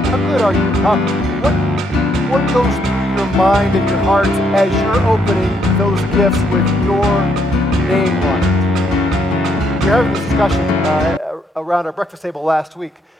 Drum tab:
RD |x-xxx-xxx-xxx-xx|x-xxx-xxx-xxx-xx|x-xxx-xxx-xxx-xx|x-xxx-xxx-xxx-xx|
SD |r-r-r-r-r-r-r-r-|r-r-r-r-r-r-r-r-|r-r-r-r-r-r-r-r-|r-r-r-r-r-r-r-r-|
BD |o--oo--oo--oo--o|o--oo--oo--oo--o|o--oo--oo--oo--o|o--oo--oo--oo--o|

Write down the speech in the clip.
How good are you? How, what, what goes through your mind and your heart as you're opening those gifts with your name on it? We were having this discussion uh, around our breakfast table last week.